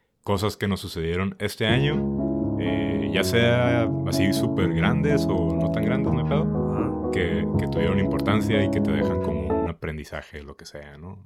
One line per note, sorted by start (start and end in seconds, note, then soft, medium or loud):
1.69 3.11 C#2 soft
1.92 2.32 G#3 soft
2.18 2.40 C#4 soft
2.18 2.40 E4 soft
2.41 2.81 G#2 soft
2.66 2.88 C#4 soft
2.66 2.88 E4 soft
2.91 3.15 G#3 soft
3.16 4.57 F#2 soft
3.41 3.79 A3 soft
3.65 3.86 C#4 soft
3.65 3.87 E4 soft
3.89 4.27 C#3 soft
4.12 4.34 C#4 soft
4.12 4.35 E4 soft
4.36 4.60 A3 soft
4.61 6.02 E2 soft
4.84 5.23 G#3 soft
5.09 5.31 C#4 soft
5.09 5.31 E4 soft
5.33 5.72 E3 soft
5.58 5.79 C#4 soft
5.58 5.80 E4 soft
5.82 6.06 G#3 soft
6.06 7.51 D#2 medium
6.31 6.69 G#3 soft
6.55 6.77 B3 soft
6.55 6.77 F#4 soft
6.78 7.19 D#3 soft
7.03 7.26 B3 soft
7.03 7.27 F#4 soft
7.30 7.55 G#3 soft
7.54 8.98 C#2 soft
7.76 8.18 G#3 soft
7.76 8.52 B4 soft
8.03 8.26 C#4 soft
8.03 8.26 E4 soft
8.29 8.68 G#2 soft
8.53 8.76 C#4 soft
8.53 8.76 E4 soft
8.53 9.02 C#5 soft
8.77 9.02 G#3 soft
9.01 9.67 F#2 soft
9.01 9.50 B4 medium
9.27 9.66 A3 soft
9.50 9.67 C#4 soft
9.50 9.67 E4 soft
9.50 9.67 A4 medium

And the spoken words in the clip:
cosas que nos sucedieron este año, eh, ya sea así súper grandes o no tan grandes, no hay pedo, Ajá. que, que tuvieron importancia y que te dejan como un aprendizaje, lo que sea, ¿no?